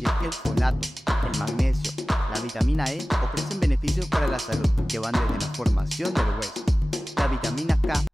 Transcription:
0.07 kick, clap, closed hi-hat, tambourine
0.20 high bongo
0.32 open hi-hat, tambourine
0.45 closed hi-hat, tambourine, high conga, low conga
0.57 kick, closed hi-hat, tambourine, high bongo
0.71 high conga, low conga
0.83 open hi-hat, tambourine
0.97 closed hi-hat, tambourine
1.08 kick, clap, closed hi-hat, tambourine, high bongo
1.23 low conga
1.34 open hi-hat, tambourine, high conga
1.47 closed hi-hat, tambourine, high bongo
1.59 kick, closed hi-hat, tambourine
1.73 high conga
1.85 open hi-hat, tambourine
1.98 closed hi-hat, tambourine, high bongo
2.10 kick, clap, closed hi-hat, tambourine
2.35 open hi-hat, tambourine, high bongo
2.49 closed hi-hat, tambourine
2.61 kick, closed hi-hat, tambourine
2.75 high conga
2.86 open hi-hat, tambourine
2.99 closed hi-hat, tambourine, high bongo
3.12 kick, clap, closed hi-hat, tambourine
3.37 open hi-hat, tambourine, high bongo, high conga
3.51 closed hi-hat, tambourine
3.63 kick, closed hi-hat, tambourine
3.88 kick, open hi-hat, tambourine, high bongo, high conga
4.02 closed hi-hat, tambourine
4.13 kick, clap, closed hi-hat, tambourine
4.28 high bongo
4.39 open hi-hat, tambourine
4.52 closed hi-hat, tambourine, high conga, low conga
4.64 kick, closed hi-hat, tambourine
4.78 high bongo, high conga, low conga
4.90 open hi-hat, tambourine
5.03 closed hi-hat, tambourine
5.15 kick, clap, closed hi-hat, tambourine, high bongo
5.29 low conga
5.40 open hi-hat, tambourine, high conga
5.54 closed hi-hat, tambourine
5.66 kick, closed hi-hat, tambourine, high bongo
5.79 high conga
5.91 open hi-hat, tambourine
6.05 closed hi-hat, tambourine, high bongo
6.17 kick, clap, closed hi-hat, tambourine
6.42 open hi-hat, tambourine
6.56 closed hi-hat, tambourine, high bongo
6.68 kick, closed hi-hat, tambourine
6.82 high conga
6.93 open hi-hat, tambourine, high bongo
7.07 closed hi-hat, tambourine
7.18 kick, clap, closed hi-hat, tambourine
7.44 open hi-hat, tambourine, high bongo, high conga
7.58 closed hi-hat, tambourine
7.69 kick, closed hi-hat, tambourine
7.84 high bongo
7.95 kick, open hi-hat, tambourine, high conga

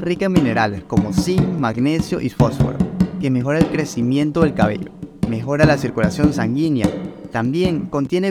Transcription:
0.16 high conga
0.36 high conga
0.57 high conga
0.77 high conga
0.97 high conga
1.18 high conga
1.38 low conga
1.58 high conga
1.79 high conga
1.99 high conga
2.19 high conga
2.40 high conga, low conga
2.60 high conga, low conga
2.80 high conga
3.00 high conga
3.21 high conga
3.41 high conga
3.61 high conga
3.81 high conga
4.02 high conga
4.22 high conga
4.42 high conga
4.62 high conga
4.83 high conga
5.03 high conga
5.23 high conga
5.43 high conga
5.63 high conga, low conga
5.83 high conga
6.03 high conga
6.24 high conga
6.44 high conga
6.64 high conga
6.84 high conga
7.05 high conga
7.24 high conga
7.45 high conga
7.65 high conga

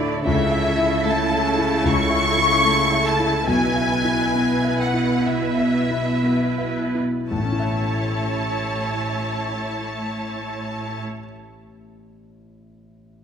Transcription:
Already playing: A2 D3 A3 D4 E4 A4 D5 E5
0.00 E4
0.25 C#2 C#3 E4 A4 E5
0.52 E5
0.66 C#4
0.79 E4
1.05 A3 A4 A5
1.31 E5
1.45 C#4
1.58 E4
1.84 C#2 C#3 C#6
2.10 E5
2.24 E4
2.38 E4
2.64 A3 A4
2.92 E5
3.05 C#4 A5
3.20 E4
3.47 B1 B2 B4 G#5
3.76 E5
3.90 B3
4.04 E4
4.34 B3 B4
4.65 E5
4.79 B3 F#5
4.94 E4
5.26 B2 E5
5.58 E5
5.74 E4
5.91 E4
6.23 B3 B4
6.58 E5
6.77 B3
6.95 E4
7.30 A1 A2 E4 C#5 A5
7.38 A2 A3
7.45 C#4
7.52 E4
7.59 E5

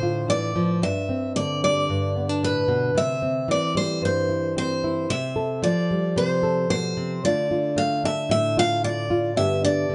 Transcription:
Already playing: A2 D3 A3 D4 C5
0.03 F4
0.28 E3 D5
0.56 F3
0.82 G2 E5
1.09 C4
1.36 D3 D5
1.63 G3 D5
1.89 G2
2.16 B3
2.29 D4
2.43 A2 B4
2.68 B2
2.95 C3 E5
3.22 C4
3.48 E3 D5
3.75 G3 C5
4.01 G2 C5
4.29 E4
4.57 C4 C5
4.84 E4
5.10 C3 E5
5.36 A4
5.62 F3 D5
5.91 G3
6.16 C3 C5
6.43 A4
6.70 B2 C5
6.97 C3
7.24 D3 A3 D4 F4 D5
7.51 F4
7.76 A3 F5
8.04 D4 E5
8.29 A2 E5
8.57 F4 F5
8.84 F4 D5
9.10 F4
9.36 G2 D3 B3 D4 G4 E5
9.64 D4 D5
9.89 D3

